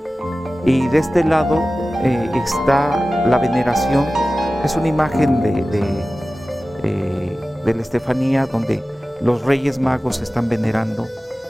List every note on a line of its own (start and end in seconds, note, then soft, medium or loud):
0.21 0.61 F2 soft
0.21 0.81 C6 medium
0.63 1.36 F3 soft
0.63 1.36 G#3 soft
0.63 1.36 F4 soft
0.80 1.01 A#5 medium
1.00 1.20 G#5 medium
1.20 1.39 G5 medium
1.38 1.76 C#2 soft
1.38 1.57 F5 medium
1.56 1.95 A#5 medium
1.77 2.50 F3 soft
1.77 2.51 A#3 soft
1.77 2.51 F4 soft
1.94 2.15 G5 medium
2.14 2.34 G#5 medium
2.33 2.53 A#5 medium
2.52 2.91 C2 medium
2.52 2.72 C6 loud
2.71 2.92 G#5 medium
2.92 3.72 F3 soft
2.92 3.72 G#3 soft
2.92 3.72 F4 soft
2.92 3.13 G5 medium
3.12 3.33 F5 medium
3.32 3.54 G5 medium
3.53 3.74 G#5 medium
3.73 4.16 C2 medium
3.73 3.95 G5 loud
3.93 4.17 G#5 medium
4.15 5.10 G3 soft
4.15 5.10 A#3 soft
4.15 5.10 E4 medium
4.15 4.40 A#5 loud
4.38 4.63 G#5 medium
4.63 5.13 G5 medium
5.12 8.35 F2 medium
5.12 8.35 C3 soft
5.12 8.35 G#3 soft
5.12 8.36 C4 medium
5.12 8.36 F4 soft
5.12 8.36 G#4 medium
5.12 8.34 F5 medium